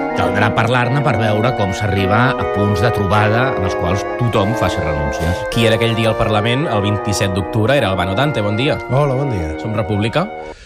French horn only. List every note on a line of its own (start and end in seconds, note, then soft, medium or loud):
0.00 0.10 C#4 medium
0.11 0.57 B3 loud
0.84 1.55 A#3 medium
1.98 2.41 B3 medium
2.39 3.18 G#4 loud
3.16 3.94 F#4 medium
3.92 4.33 F4 medium
4.34 4.77 D#4 medium
4.76 5.54 C5 medium
5.53 6.26 A#4 medium
6.27 6.66 G#4 medium
6.64 7.03 F#4 medium
7.01 7.41 F4 medium
7.39 7.78 D#4 medium
7.76 8.38 D4 medium
8.55 9.00 F4 medium
8.98 10.23 D#4 medium